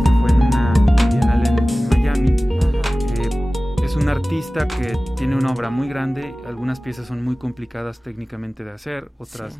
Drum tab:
HH |x-----------x-----------x-----------x-----------x-----x-----x-----------x-----------o-----------|x-----------x-----------x-----------x-----------x---x---x---x---x---x---x-----------x-----------|x-----------x-----------x-----------x-----x-----x--x--x--x--x-----x-----x-----------x---x---x---|------------------------------------------------------------------------------------------------|
CP |------------------------------------------------x-----------------------------------------------|------------------------------------------------x-----------------------------------------------|------------------------------------------------x-----------------------------------------------|------------------------------------------------------------------------------------------------|
SD |------------------------------------r-----------------------------------------r-----------------|------------------------------------------------------------------------------------------------|------------------------------------------------------------------------------------------------|------------------------------------------------------------------------------------------------|
BD |o-----------o-----------------------o-----o-----------------o-----------------------------------|o-----------------o-----------------o-----------------------------------------------------------|o-----------o-----------------------------o-----------------o-----------------------------------|------------------------------------------------------------------------------------------------|

HH |------------------------------------------------------------------------------------------------|
CP |------------------------------------------------------------------------------------------------|
SD |------------------------------------------------------------------------------------------------|
BD |------------------------------------------------------------------------------------------------|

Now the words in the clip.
que fue en una bienal en, Miami, eh, es un artista que tiene una obra muy grande, algunas piezas son muy complicadas técnicamente de hacer, otras